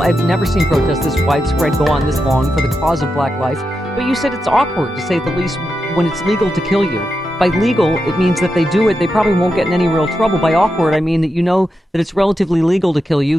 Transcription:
Already playing: C3 A3 C4 D4 F4 G4 A4 E6
0.03 A#1, cabasa
0.17 F4, cabasa
0.32 muted conga
0.45 F1 E3 G4, cabasa
0.60 muted conga, cabasa, claves
0.71 F1 C4 E4 G4, kick, high conga, cabasa
0.76 A4
1.01 muted conga, low conga, cabasa
1.16 F2, cabasa, claves
1.30 muted conga, cabasa
1.45 C2
1.57 C4 E4 G4 A4, cabasa
1.73 kick, muted conga, cabasa
1.87 F1, kick, cross-stick, cabasa
2.01 muted conga, low conga
2.12 C4 E4 G4, kick, high conga, cabasa
2.17 D5
2.30 C2, cabasa
2.43 muted conga, cabasa
2.58 claves
2.71 F1, kick, muted conga, cabasa
2.87 cabasa
2.97 G2 G3 B3 D4 A4 B4 F#5 D6, cabasa
3.02 A4
3.28 cabasa, claves
3.43 A4, cabasa
3.56 G4, cabasa
3.71 claves
3.85 F#4, cabasa
3.99 B4, cabasa
4.13 B4, cabasa, claves
4.42 cabasa
4.56 A4, cabasa, claves
4.69 G4, cabasa
4.98 F#4, cabasa, claves
5.13 B4, cabasa
5.24 C3 E3 D4 E4 C5 B5
5.29 G4
5.41 claves
5.55 cabasa
5.69 B4, cabasa
5.83 G4, cabasa, claves
6.11 E4, cabasa
6.26 C5, cabasa, claves
6.39 C5
6.68 cabasa, claves
6.83 B4, cabasa
6.96 G4, cabasa
7.11 claves
7.24 E4, cabasa
7.39 C5, cabasa
7.50 A#2 D3 A#3 C4 D4 F4 C5 A5, cabasa, claves
7.55 A5
7.82 cabasa
7.96 A#4, cabasa, claves
8.09 A4, cabasa
8.37 F4, cabasa, claves
8.52 C5, cabasa
8.66 C5, cabasa
8.81 claves
8.95 cabasa
9.09 A#4, cabasa
9.23 A4, cabasa, claves
9.49 F3 A3 C4 E4 G4 E5, cabasa
9.54 A4
9.66 A4, cabasa, claves
9.80 A4, cabasa
10.07 cabasa, claves
10.22 G4, cabasa
10.36 F4, cabasa
10.51 claves
10.64 E4, cabasa
10.79 A4, cabasa
10.93 A4

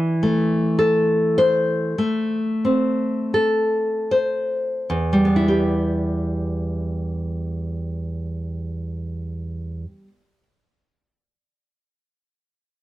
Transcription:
Already playing: E3
0.23 A3
0.79 A4
1.38 C5
1.98 A3
2.65 C4
3.34 A4
4.11 C5
4.90 E2
5.13 G3
5.25 B3
5.36 E4
5.48 G4

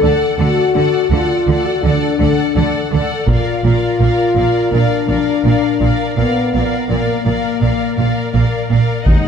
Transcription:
Already playing: A4
0.01 D2 D3 A4 D5 F#5
0.37 D2 D3 F#4 A4 D5 F#5
0.73 D2 D3 A4 D5 F#5
1.10 D2 D3 F4 A4 D5 F#5
1.47 D2 D3 A4 D5 F#5
1.64 F#4
1.83 D2 D3 D4 A4 D5 F#5
2.19 D2 D3 A4 D5 F#5
2.55 D2 D3 A4 D5 F#5
2.91 D2 D3 A4 D5 F#5
3.27 A#1 A#2 F4 A#4 D5 F5, taiko
3.63 A#1 A#2 A#4 D5 F5
3.99 A#1 A#2 A#4 D5 F5
4.36 A#1 A#2 A#4 D5 F5
4.72 A#1 A#2 D4 A#4 D5 F5
5.07 A#1 A#2 A#4 D5 F5
5.44 A#1 A#2 A#4 D5 F5
5.79 A#1 A#2 A#4 D5 F5
6.15 A#1 A#2 B3 D5 F5
6.20 A#4
6.53 A#1 A#2 A#4 D5 F5
6.88 A#1 A#2 A#3 A#4 D5 F5
7.25 A#1 A#2 A#4 D5 F5
7.60 A#1 A#2 A#4 D5 F5
7.96 A#1 A#2 A#4 D5 F5
8.32 A#1 A#2 A#4 D5 F5
8.69 A#1 A#2 A#4 D5 F5
9.05 D#2 D#3 G#3 D#4 D#5 F#5, taiko

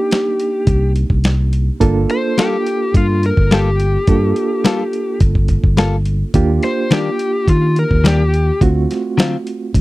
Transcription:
Already playing: A#3 D4 D#4 G4
0.11 snare, closed hi-hat
0.40 closed hi-hat
0.67 C2, kick, closed hi-hat
0.96 closed hi-hat
1.10 C2, kick
1.24 snare, closed hi-hat
1.53 closed hi-hat
1.80 G1 A#3 D4 F4 A4, kick, closed hi-hat
2.10 C5, closed hi-hat
2.38 G3 A#3 F4 G4 A4, snare, closed hi-hat
2.66 closed hi-hat
2.94 G2 F4, kick, closed hi-hat
3.23 A#4, closed hi-hat
3.37 G1, kick
3.51 G3 A#3 F4 G4 A4, snare, closed hi-hat
3.80 closed hi-hat
4.07 G2 A#3 D4 F4 A4, kick, closed hi-hat
4.36 closed hi-hat
4.65 G3 A#3 F4 A4, snare, closed hi-hat
4.93 closed hi-hat
5.20 G1, kick, closed hi-hat
5.35 kick
5.48 kick, closed hi-hat
5.64 G1, kick
5.77 G3 A#3 F4 A4, snare, closed hi-hat
6.05 closed hi-hat
6.34 D#2 A#3 D4 F4 G4, kick, closed hi-hat
6.63 C5, snare, closed hi-hat
6.91 D#3 G3 A#3 D4 G4, snare, closed hi-hat
7.19 closed hi-hat
7.47 D#3 F4, kick, closed hi-hat
7.76 A#4, closed hi-hat
7.91 D#2, kick
8.04 D#3 G3 A#3 D4 G4, snare, closed hi-hat
8.34 closed hi-hat
8.61 D2 A3 C4 F4 F#4, kick, closed hi-hat
8.91 snare, closed hi-hat
9.18 D3 F#3 C4 F4, snare, closed hi-hat
9.47 closed hi-hat
9.74 D2, kick, closed hi-hat

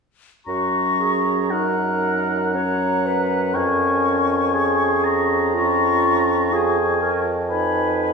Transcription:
0.46 F#2 C#4 F#4 A#5 C#6
1.00 G#4
1.50 D#4 A#4 F#5 A#5
2.53 C#4 C#5 F#5 A#5
3.06 B4
3.54 F2 A#4 G#5 C#6
4.53 G#4 G#5
5.04 A#5
5.53 C#4 F4 C#6
6.51 F4 G#4 G#5
7.01 A#4
7.49 D#4 B4 G#5 B5
8.00 B5

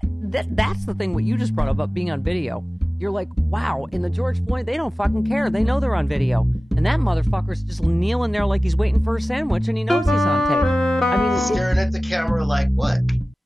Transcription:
0.03 E2
0.58 G2
1.13 A2
1.70 G2
2.25 F2
2.81 E2
3.37 D#2
3.93 F2
4.49 E2
5.05 D2
5.60 C#2
6.16 B1
6.55 muted upright bass stroke
6.71 A#1
7.27 G#1
7.83 D#2
8.39 C2
8.95 D2
9.50 A2
9.90 F4
10.05 G2 D4
10.44 muted upright bass stroke
10.61 F2 C4
11.01 B3
11.17 E2
11.35 D2
11.54 B1
11.72 D2
12.28 C2
12.83 B1
13.21 muted upright bass stroke

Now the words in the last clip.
that that's the thing what you just brought up about being on video you're like, wow. In the George Floyd, they don't fucking care. They know they're on video. And that motherfucker's just kneeling there like he's waiting for a sandwich and he knows he's on tape. I mean, staring it, at the camera like, what?